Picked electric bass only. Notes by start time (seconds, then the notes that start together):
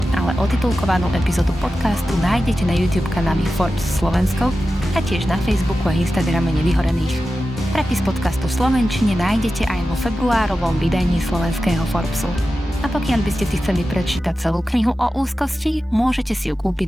0.03 F1
0.37 C2
0.71 F2
1.05 F1
1.39 D2
1.74 F1
2.09 C2
2.44 F#1
2.77 G1
3.12 G2
3.47 G1
3.82 D2
4.14 G1
4.51 D2
4.85 F2
5.18 B1
5.51 C2
5.87 G2
6.22 C3
6.55 C2
6.89 A2
7.24 C2
7.58 G2
7.92 G2
8.26 C2
8.95 G1
9.63 C2
10.33 C2
10.68 E2
11.00 D2
11.71 A1
12.38 D2
13.08 D2
13.42 D2
13.76 C2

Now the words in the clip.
ale otitulkovanú epizódu podcastu nájdete na YouTube kanáli Forbes Slovensko a tiež na Facebooku a Instagrame Nevyhorených. Prepis podcastu v Slovenčine nájdete aj vo februárovom vydaní slovenského Forbesu. A pokiaľ by ste si chceli prečítať celú knihu o úzkosti, môžete si ju kúpiť